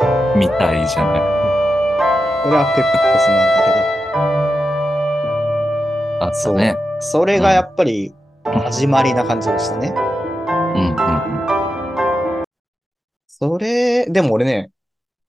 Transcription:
<<
  \new Staff \with { instrumentName = "Grand piano" } { \time 4/4 \key a \minor \tempo 4 = 58 << { <a' d'' f'' a''>4 <b' e'' g'' b''>4 <c'' f'' a'' c'''>8 <d'' g'' b'' d'''>8 <g' c'' e'' g''>8 <a' d'' f'' a''>8 | <b' e'' g'' b''>2. r4 | <a' d'' f'' a''>8 <b' e'' g'' b''>8 <a' d'' f'' a''>8 <b' e'' g'' b''>8 <c'' f'' a'' c'''>8 <e'' a'' c''' e'''>8 <d'' g'' b'' d'''>8 <c'' f'' a'' c'''>8 | } \\ { c,4 g,2. | d,4 a,2. | a,16 a16 g'16 e'16 g'16 c'16 g'16 e'16 e16 a16 g'16 e'16 g'16 c'16 g'16 e'16 | } >> }
  \new Staff \with { instrumentName = "Alto saxophone" } { \time 4/4 \key a \minor c''8 e''8 d''4 e''2 | d''2.~ d''8 r8 | r1 | }
>>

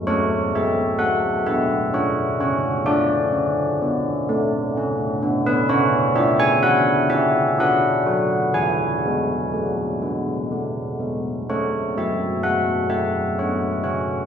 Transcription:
<<
  \new Staff \with { instrumentName = "Church bells" } { \time 3/4 \key a \major \tempo 4 = 63 << { cis''8 e''8 fis''8 e''8 cis''8 cis''8 | d''2~ d''8. b'16 | cis''8 e''16 gis''16 fis''8 e''8 fis''4 | gis''2 r4 |
cis''8 e''8 fis''8 e''8 cis''8 cis''8 | } \\ { a'2. | a'2. | a'2 b'4 | b'2. |
a'2. | } >> }
  \new Staff \with { instrumentName = "Church bells" } { \time 3/4 \key a \major a8 gis8 a8 b8 d'8 cis'8 | d'8 cis'8 b8 a8 cis'8 b8 | cis'8 d'8 e'8 cis'8 d'8 fis'8 | e8 gis8 a8 b8 a8 gis8 |
a8 fis8 gis8 a8 b8 cis'8 | }
>>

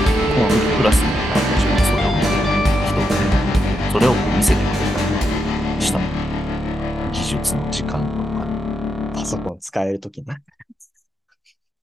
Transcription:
<<
  \new Staff \with { instrumentName = "Electric slide guitar" } { \time 4/4 \key g \dorian \tempo 4 = 126 a'2 r2 | d''8 f''8 d''8 d''2~ d''8~ | d''2. r4 | r1 |
r1 | }
  \new Staff \with { instrumentName = "Overdriven electric guitar" } { \clef bass \time 4/4 \key g \dorian <d, a, d>8 <d, a, d>8 <d, a, d>8 <d, a, d>8 <d, a, d>8 <d, a, d>8 <d, a, d>8 <g, d g>8 | <g, d g>8 <g, d g>8 <g, d g>8 <g, d g>8 <g, d g>8 <g, d g>8 <g, d g>8 <g, d g>8 | <g, d g>8 <g, d g>8 <g, d g>8 <g, d g>8 <g, d g>8 <g, d g>8 <g, d g>8 <d, a, d>8~ | <d, a, d>1~ |
<d, a, d>1 | }
  \new Staff \with { instrumentName = "Distorted electric guitar" } { \clef bass \time 4/4 \key g \dorian <d, a, d>8 <d, a, d>8 <d, a, d>8 <d, a, d>8 <d, a, d>8 <d, a, d>8 <d, a, d>8 <g, d g>8 | r1 | r1 | r1 |
r1 | }
  \new Staff \with { instrumentName = "Fingered electric bass" } { \clef bass \time 4/4 \key g \dorian d,,8 d,,8 d,,8 d,,8 d,,8 d,,8 c,8 g,,8 | g,,8 g,,8 g,,8 g,,8 g,,8 g,,8 f,,8 c,8 | g,,8 g,,8 g,,8 g,,8 g,,8 g,,8 f,,8 d,,8~ | d,,1~ |
d,,1 | }
  \new DrumStaff \with { instrumentName = "Drums" } \drummode { \time 4/4 <hh bd>4 <hh sn>4 <hh bd>4 <hh sn>8 bd8 | <hh bd>4 <hh sn>4 <hh bd>8. sn16 <hh sn>8 bd8 | <hh bd>4 <hh sn>4 <bd sn>8 sn16 sn16 sn8 <bd cymr>8 | r4 r4 r4 r4 |
r4 r4 r4 r4 | }
>>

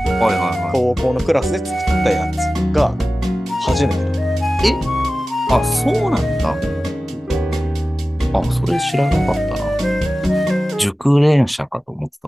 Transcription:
<<
  \new Staff \with { instrumentName = "Flute" } { \time 4/4 \key ees \dorian \tempo 4 = 133 ges''4 f''8 r2 fis''8~ | fis''4 f''8 r2 bes''8 | aes''8 c''8 ees''8 aes''8 bes''8 des'''8 c'''8 bes''8 | aes''8 ges''8 f''8 ees''8 des''4 r4 |
r2. g''8 f''8 | ges''8 ees''8 d''8 c''8 des''8 ees''8 c''8 aes'8 | }
  \new Staff \with { instrumentName = "Grand piano" } { \time 4/4 \key ees \dorian <aes' bes' des'' f'''>2. <g' b' d'' fis''>4 | <bes' des'' f'''>2~ <bes' des'' f'''>8 <ges' bes' des'' f''>4. | <aes' c'' ees'' f''>1 | <aes' des'' ees'' c'''>1 |
<g' b' des'' fis''>1 | <ges' bes' des'' ees''>1 | }
  \new Staff \with { instrumentName = "Nylon-string guitar" } { \time 4/4 \key ees \dorian << { <des' f' bes'>8 <des' f' bes'>4. <des' f' bes'>8 r8 <g d' fis'>8 r8 | <ges des'>4. <ges des' f'>4. <ges des' f'>8 r8 | <ees aes c'>8 <ees aes c'>4. <ees aes c'>4. r8 | <ees aes des'>4. <ees aes des'>4 <ees aes des'>8 <ees aes des'>4 |
<b des' g'>8 <b des' g'>4. <b des' g'>4. r8 | <ges des' ees'>4 r8 <ges des' ees'>4 <ges des' ees'>8 <ges des' ees'>8 r8 | } \\ { ges2 des4 r4 | ees2 bes,2 | f,2 c2 | bes,2 f,2 |
ees2 ees2 | aes,2 ees2 | } >> }
  \new Staff \with { instrumentName = "Upright bass" } { \clef bass \time 4/4 \key ees \dorian ges,2 des,8 ges,16 r16 e,4 | ees,2 bes,,8 bes,,8 r4 | f,2 c,8 c,8 r4 | bes,,2 f,8 f,8 r4 |
ees,2 b,,8 b,,8 r4 | aes,,2 ees,8 ees,8 r4 | }
  \new DrumStaff \with { instrumentName = "Drums" } \drummode { \time 4/4 <hh bd>8 <hh ss>8 hh8 hh8 <hh bd ss>8 hh8 hh8 hh8 | <hh bd ss>8 hh8 hh8 <hh ss>8 <hh bd>8 hh8 <hh ss>8 hh8 | <hh bd>8 <hh ss>8 hh8 hh8 <hh bd ss>8 hh8 hh8 hh8 | <hh bd ss>8 hh8 hh8 <hh bd ss>8 <hh bd>8 hh8 <hh ss>8 hh8 |
<hh bd>8 <hh ss>8 hh8 hh8 <hh bd ss>8 hh8 hh8 hh8 | <hh bd ss>8 hh8 hh8 <hh ss>8 <hh bd>8 hh8 <hh ss>8 hh8 | }
>>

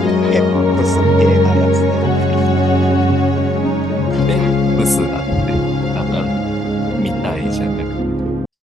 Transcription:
<<
  \new Staff \with { instrumentName = "Violin section" } { \time 4/4 \key des \major \tempo 4 = 56 ees''8 des''2.~ des''8 | f''2.~ f''8 r8 | }
  \new Staff \with { instrumentName = "Harp" } { \time 4/4 \key des \major <ges, des' ges' aes'>1 | <des f' aes' c''>1 | }
  \new Staff \with { instrumentName = "Violin section" } { \time 4/4 \key des \major bes'2 ges'4. ees'8 | des'2. r4 | }
  \new Staff \with { instrumentName = "Felt piano" } { \clef bass \time 4/4 \key des \major ges,16 aes16 des'16 aes16 des16 aes16 des'16 aes16 des16 aes16 des'16 aes16 des16 aes16 des'16 aes16 | des,16 aes16 c''16 aes16 aes,16 aes16 c''16 aes16 aes,16 aes16 c''16 aes16 aes,16 aes16 c'16 aes16 | }
  \new Staff \with { instrumentName = "Viola section" } { \clef bass \time 4/4 \key des \major << { des'1~ | des'4 f8 ges8 aes8 bes8 aes8 f8 | } \\ { aes1 | f4 r2. | } >> }
  \new Staff \with { instrumentName = "Cello section" } { \clef bass \time 4/4 \key des \major ges,1 | des,1 | }
>>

